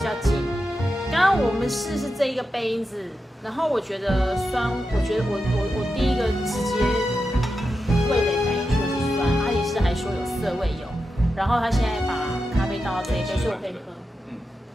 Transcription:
0.00 0.23 A#4 loud
0.00 0.24 A#4 loud
0.00 0.28 A#4 medium
0.00 0.21 D#5 medium
0.00 0.25 G5 medium
0.24 0.32 C#2 medium
0.24 0.50 C#4 medium
0.24 0.78 F4 loud
0.24 0.78 F4 medium
0.24 0.81 F4 medium
0.24 0.49 G#4 medium
0.24 2.13 F5 medium
0.24 2.13 G#5 medium
0.24 taiko loud
0.52 taiko low-mid soft
0.78 0.87 C#2 medium
0.78 0.86 C#4 medium
0.78 1.33 A#4 loud
0.78 1.32 A#4 loud
0.78 1.36 A#4 medium
0.78 taiko low-mid medium
1.06 1.14 C#2 medium
1.06 1.14 C#4 medium
1.06 1.14 F4 medium
1.32 1.41 C#2 medium
1.32 1.42 C#2 medium
1.32 1.58 C#4 medium
1.32 1.58 G#4 medium
1.32 2.16 G#4 medium
1.32 2.17 G#4 medium
1.32 taiko medium
1.60 1.68 C#2 soft
1.60 1.69 C#2 medium
1.60 1.68 C#4 medium
1.60 1.68 F4 medium
1.87 1.96 C#2 medium
1.87 1.97 C#2 medium
1.87 1.95 C#4 medium
4.08 4.16 B1 loud
4.08 4.17 B2 medium
4.08 4.87 F#4 loud
4.08 4.91 F#5 medium
4.08 4.87 F#5 medium
4.08 taiko loud
4.36 taiko low medium
4.63 4.71 B1 medium
4.63 4.71 B2 medium
4.63 5.14 F#3 medium
4.89 4.98 B1 medium
4.89 5.00 B2 medium
4.89 5.18 E4 loud
4.89 5.19 E5 medium
4.89 5.17 E5 medium
4.89 5.18 E5 medium
4.89 taiko medium
5.17 5.26 B1 medium
5.17 5.27 B2 medium
5.17 5.45 G#3 medium
5.17 6.00 D#4 loud
5.17 5.97 D#5 loud
5.17 5.98 D#5 medium
5.17 6.00 D#5 medium
5.45 5.53 B1 medium
5.45 5.53 B2 medium
5.45 5.72 F#3 medium
5.45 taiko medium
5.72 5.81 B1 medium
5.72 5.80 B2 medium
5.72 7.08 G#3 medium
5.72 taiko low medium
5.98 6.09 B1 loud
5.98 6.07 B2 loud
5.98 6.53 F#4 loud
5.98 6.53 F#5 medium
5.98 6.54 F#5 loud
5.98 6.55 F#5 loud
5.98 taiko loud
6.26 taiko low medium
6.52 6.62 B1 medium
6.52 6.62 B2 medium
6.52 7.59 B4 loud
6.52 7.61 B5 loud
6.52 7.62 B5 loud
6.52 7.63 B5 loud
6.80 6.89 B1 loud
6.80 6.89 B2 loud
6.80 taiko medium
7.08 7.16 B1 medium
7.08 7.16 B2 medium
7.08 7.35 F#3 medium
7.34 7.43 B1 loud
7.34 7.42 B2 loud
7.34 7.62 G#3 loud
7.34 taiko medium
7.62 7.71 B1 medium
7.62 7.70 B2 medium
7.62 7.90 A3 medium
7.62 taiko low medium
7.87 7.97 E1 loud
7.87 7.97 E2 loud
7.87 8.16 B3 loud
7.87 8.65 G#4 loud
7.87 8.66 G#5 loud
7.87 8.67 G#5 loud
7.87 taiko loud
8.15 8.43 C#4 loud
8.15 taiko low medium
8.42 8.50 E1 medium
8.42 8.51 E2 medium
8.42 8.70 B3 loud
8.69 8.78 E1 loud
8.69 8.78 E2 loud
8.69 9.77 C#4 loud
8.69 8.97 A4 loud
8.69 8.97 A5 loud
8.69 8.98 A5 loud
8.69 8.97 A5 loud
8.69 taiko medium
8.96 9.05 E1 medium
8.96 9.06 E2 medium
8.96 9.78 G#4 loud
8.96 9.79 G#5 loud
8.96 9.82 G#5 loud
8.96 9.80 G#5 loud
9.24 9.32 E1 medium
9.24 9.34 E2 medium
9.24 taiko medium
9.51 9.59 E1 medium
9.51 9.61 E2 medium
9.51 taiko low medium
9.79 9.88 E1 loud
9.79 9.88 E2 medium
9.79 11.42 B3 medium
9.79 10.87 F#4 loud
9.79 10.87 F#5 medium
9.79 10.90 F#5 medium
9.79 10.88 F#5 medium
9.79 taiko loud
10.08 taiko low medium
10.36 10.44 E1 medium
10.36 10.44 E2 medium
10.63 10.71 E1 medium
10.63 10.71 E2 medium
10.63 taiko medium
10.90 10.98 E1 medium
10.90 10.99 E2 medium
11.17 11.25 E1 medium
11.17 11.26 E2 medium
11.17 taiko medium
11.45 11.53 E1 medium
11.45 11.54 E2 medium
11.45 taiko low medium
11.71 11.80 B1 loud
11.71 11.81 B2 medium
11.71 11.98 D#4 medium
11.71 12.50 F#4 loud
11.71 12.50 F#5 medium
11.71 12.51 F#5 loud
11.71 12.51 F#5 medium
11.71 taiko loud
12.00 12.27 C#4 medium
12.00 taiko low medium
12.26 12.34 B1 medium
12.26 12.36 B2 medium
12.26 12.54 B3 medium
12.52 12.62 B1 medium
12.52 12.63 B2 loud
12.52 12.82 G#3 medium
12.52 12.81 E4 loud
12.52 12.81 E5 medium
12.52 12.85 E5 medium
12.52 12.82 E5 medium
12.52 taiko medium
12.80 12.90 B1 medium
12.80 12.90 B2 medium
12.80 13.09 F#3 medium
12.80 13.52 D#4 loud
12.80 13.52 D#5 medium
12.80 13.52 D#5 loud
12.80 13.52 D#5 medium
13.09 13.17 B1 medium
13.09 13.17 B2 medium
13.09 13.36 G#3 medium
13.09 taiko medium
13.36 13.45 B1 medium
13.36 13.44 B2 medium
13.36 13.52 A3 medium
13.36 taiko low medium

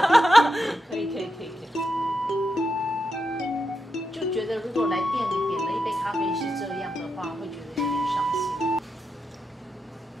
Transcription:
0.10 0.25 E4 medium
0.37 0.68 D4 medium
0.92 1.07 E4 medium
1.20 1.50 F#4 medium
1.75 2.05 E4 medium
1.75 2.60 B5 medium
2.29 2.45 G4 medium
2.57 2.87 E4 medium
2.57 3.12 A5 medium
3.12 3.27 E4 medium
3.12 3.42 G5 medium
3.40 3.70 C#4 medium
3.40 3.67 F#5 medium
3.67 3.74 F#5 medium
3.94 4.09 E4 medium
4.22 4.52 F#4 medium
4.76 5.06 E4 medium
4.76 5.58 C#6 loud
5.31 5.46 G4 medium
5.57 5.89 E4 medium
5.57 6.13 B5 medium
6.13 6.29 E4 medium
6.13 6.42 A5 medium
6.40 6.71 C#4 medium
6.40 6.68 G5 medium
6.69 6.94 G5 medium
6.96 7.11 D4 medium
7.23 7.54 E4 medium
7.78 8.08 D4 medium
7.78 8.57 B5 loud
8.34 8.49 F#4 medium
8.59 8.79 E4 medium
8.59 8.79 A5 loud

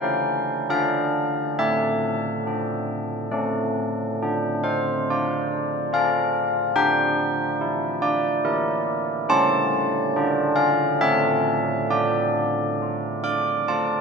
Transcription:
0.00 0.68 C#4 medium
0.00 0.67 E4 soft
0.00 0.66 A4 soft
0.00 0.66 G5 medium
0.70 1.54 D4 medium
0.70 1.54 A4 soft
0.70 1.55 F5 medium
1.59 3.30 A3 medium
1.59 3.74 E5 medium
2.47 3.30 D4 soft
2.47 3.30 A4 soft
3.31 4.18 A3 medium
3.31 4.17 C#4 soft
3.31 4.17 A4 soft
4.23 6.74 D4 medium
4.64 5.06 C5 medium
5.10 5.92 F4 soft
5.10 5.91 D5 medium
5.93 6.74 F4 soft
5.93 6.74 A4 soft
5.93 6.75 F5 medium
6.76 9.25 D4 medium
6.76 7.99 G5 loud
7.61 8.44 E4 soft
8.02 8.84 D5 medium
8.45 9.25 E4 medium
8.45 9.25 A#4 medium
9.29 10.12 C#4 medium
9.29 10.10 G4 soft
9.29 10.10 A4 medium
9.29 10.53 A5 loud
10.16 10.99 D4 medium
10.16 10.98 F4 soft
10.16 10.98 A4 soft
10.56 10.98 F5 medium
11.01 11.87 A3 medium
11.01 11.86 C#4 soft
11.01 11.86 A4 soft
11.01 11.86 E5 medium
11.90 14.01 D4 medium
11.90 13.22 D5 medium
12.82 13.67 F4 soft
13.24 13.65 D5 medium
13.24 13.67 D6 medium
13.68 14.01 F4 soft
13.68 14.01 A4 soft
13.68 14.01 A5 medium

